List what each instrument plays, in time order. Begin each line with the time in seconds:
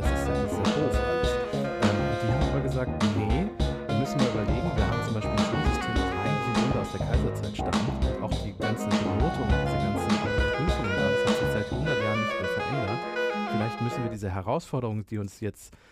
0.02 slap bass C#2, clean electric guitar F4 B4 D#5, kick, closed hi-hat
0.06 clean electric guitar F3, tenor saxophone C#4
0.25 tenor saxophone B3
0.32 clean electric guitar G#3, muted clean electric guitar stroke, closed hi-hat
0.46 tenor saxophone G#3, clean electric guitar F4 B4 D#5
0.50 slap bass F2, muted clean electric guitar stroke
0.63 clean electric guitar F3, tenor saxophone B3, muted clean electric guitar stroke, muted slap bass stroke, snare, clap, closed hi-hat
0.78 slap bass G#2, muted clean electric guitar stroke
0.92 tenor saxophone B3, clean electric guitar F4 B4 D#5, muted clean electric guitar stroke, kick, closed hi-hat
1.08 clean electric guitar F3, muted clean electric guitar stroke
1.22 slap bass B2, clean electric guitar F4 B4 D#5, kick, closed hi-hat
1.45 tenor saxophone G#3
1.51 slap bass C#3, clean electric guitar G#3, muted clean electric guitar stroke, closed hi-hat
1.63 tenor saxophone F3, clean electric guitar D#5
1.68 clean electric guitar F4 B4
1.81 clean electric guitar G#3 F4 B4 D#5, muted slap bass stroke, snare, clap, closed hi-hat
1.99 slap bass C#2
2.10 muted clean electric guitar stroke, open hi-hat
2.26 slap bass C2, clean electric guitar C#4, muted clean electric guitar stroke
2.40 slap bass C#2, clean electric guitar C#4 F4 B4 D#5, kick, closed hi-hat
2.59 muted clean electric guitar stroke
2.70 clean electric guitar B3, muted clean electric guitar stroke, closed hi-hat
2.84 slap bass D#2, clean electric guitar F4 B4 D#5
2.99 clean electric guitar G#3, muted clean electric guitar stroke, snare, clap, closed hi-hat
3.15 slap bass F2, muted clean electric guitar stroke
3.28 clean electric guitar F4 B4 F5, muted clean electric guitar stroke, kick, closed hi-hat
3.45 clean electric guitar B3, muted clean electric guitar stroke
3.59 slap bass C#2, clean electric guitar F4 B4 D#5, muted clean electric guitar stroke, kick, closed hi-hat
3.88 slap bass C#3, clean electric guitar G#3, tenor saxophone F4, muted clean electric guitar stroke, closed hi-hat
4.03 clean electric guitar G#3 F4 B4 F5, tenor saxophone D#4
4.18 muted clean electric guitar stroke, snare, clap, closed hi-hat
4.34 slap bass B2, clean electric guitar F4 B4 D#5
4.47 slap bass F#1, clean electric guitar F3, tenor saxophone F4, muted clean electric guitar stroke, kick, open hi-hat
4.63 slap bass G1, muted clean electric guitar stroke
4.76 slap bass G#1, clean electric guitar F#3 C4 F#4 A#4, tenor saxophone F#4, kick, closed hi-hat
4.92 tenor saxophone D4
5.07 clean electric guitar G#3, muted clean electric guitar stroke, closed hi-hat
5.21 slap bass C2, clean electric guitar C4 F#4 A#4, tenor saxophone D#4, muted clean electric guitar stroke
5.36 clean electric guitar F#3, muted clean electric guitar stroke, snare, clap, closed hi-hat
5.51 slap bass D#2, tenor saxophone F#4, muted clean electric guitar stroke
5.65 clean electric guitar C4 F#4 A#4, tenor saxophone G#4, kick, closed hi-hat
5.81 clean electric guitar F#3, tenor saxophone F#4, muted clean electric guitar stroke
5.95 slap bass F#2, clean electric guitar C4 F#4 A#4, kick, closed hi-hat
6.12 tenor saxophone G#4
6.24 slap bass G#2, clean electric guitar G#3, muted clean electric guitar stroke, closed hi-hat
6.40 clean electric guitar C4 F#4 A#4
6.53 clean electric guitar G#3 B3 F4 A4, muted slap bass stroke, snare, clap, closed hi-hat
6.65 clean electric guitar C4 F#4 A#4
6.70 slap bass G#1
6.84 muted clean electric guitar stroke, open hi-hat
7.00 slap bass G1, clean electric guitar C4, muted clean electric guitar stroke
7.13 slap bass G#1, clean electric guitar G#3 C4 F#4 A#4, kick, closed hi-hat
7.29 muted clean electric guitar stroke
7.43 clean electric guitar G#3, muted clean electric guitar stroke, closed hi-hat
7.58 slap bass B1, clean electric guitar C4 F#4 A#4
7.72 clean electric guitar F#3, muted clean electric guitar stroke, snare, clap, closed hi-hat
7.87 slap bass C2, muted clean electric guitar stroke
8.01 clean electric guitar C4 F#4 C5, muted clean electric guitar stroke, kick, closed hi-hat
8.18 clean electric guitar F#3, muted clean electric guitar stroke
8.31 slap bass G#1, muted clean electric guitar stroke, kick, closed hi-hat
8.47 muted clean electric guitar stroke
8.60 slap bass G#2, clean electric guitar G#3 C4 F#4 A#4, tenor saxophone F#4, closed hi-hat
8.76 clean electric guitar G#3, tenor saxophone D#4, muted clean electric guitar stroke
8.90 muted clean electric guitar stroke, snare, clap, closed hi-hat
9.05 slap bass F#2, clean electric guitar C4 F#4 A#4
9.20 slap bass B1, clean electric guitar F#3, tenor saxophone F#4, muted clean electric guitar stroke, kick, open hi-hat
9.35 slap bass C2, muted clean electric guitar stroke
9.49 slap bass C#2, clean electric guitar F3 F4 B4 D#5, tenor saxophone B4, kick, closed hi-hat
9.66 tenor saxophone F4
9.79 clean electric guitar G#3, muted clean electric guitar stroke, closed hi-hat
9.94 slap bass F2, clean electric guitar F4 B4 D#5, tenor saxophone G#4
10.08 clean electric guitar F3, muted clean electric guitar stroke, snare, clap, closed hi-hat
10.24 slap bass G#2, tenor saxophone B4, muted clean electric guitar stroke
10.36 clean electric guitar F4 B4 D#5, tenor saxophone B4, muted clean electric guitar stroke, kick, closed hi-hat
10.53 clean electric guitar F3, tenor saxophone G#4, muted clean electric guitar stroke
10.66 slap bass B2, clean electric guitar F4 B4 D#5, kick, closed hi-hat
10.84 tenor saxophone B4
10.96 slap bass C#3, clean electric guitar G#3, muted clean electric guitar stroke, closed hi-hat
11.12 clean electric guitar F4 B4 D#5
11.25 clean electric guitar G#3 F4 B4 D#5, muted slap bass stroke, snare, clap, closed hi-hat
11.43 slap bass C#2
11.55 muted clean electric guitar stroke, open hi-hat
11.70 slap bass C2, clean electric guitar C#4, muted clean electric guitar stroke
11.83 clean electric guitar C#4 F4 B4 D#5, tenor saxophone B4
12.01 tenor saxophone C#5, muted clean electric guitar stroke
12.13 clean electric guitar G#3, tenor saxophone D5, muted clean electric guitar stroke
12.28 clean electric guitar F4 B4 D#5, tenor saxophone C#5
12.42 clean electric guitar F3, tenor saxophone B4, muted clean electric guitar stroke
12.58 tenor saxophone G#4, muted clean electric guitar stroke
12.72 tenor saxophone F4, clean electric guitar F4 B4 F5, muted clean electric guitar stroke
12.87 tenor saxophone G#4, muted clean electric guitar stroke
12.91 clean electric guitar F3
13.02 clean electric guitar F4 B4 D#5, muted clean electric guitar stroke
13.16 tenor saxophone B4
13.30 clean electric guitar G#3, tenor saxophone G#4, muted clean electric guitar stroke
13.47 clean electric guitar G#3 F4 B4 F5, tenor saxophone F4
13.60 tenor saxophone G#4, muted clean electric guitar stroke
13.77 tenor saxophone G#4
13.90 clean electric guitar F3 F4 B4 D#5
14.06 muted clean electric guitar stroke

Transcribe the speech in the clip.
Das ist ja, das ist ja doof alles. Ähm, und die haben aber gesagt, nee, wir müssen mal überlegen, wir haben zum Beispiel ein Schulsystem, was eigentlich im Grunde aus der Kaiserzeit stammt und auch die ganze Benotung und diese ganzen, auch die Prüfung und alles hat sich seit 100 Jahren nicht mehr verändert. Vielleicht müssen wir diese Herausforderung, die uns jetzt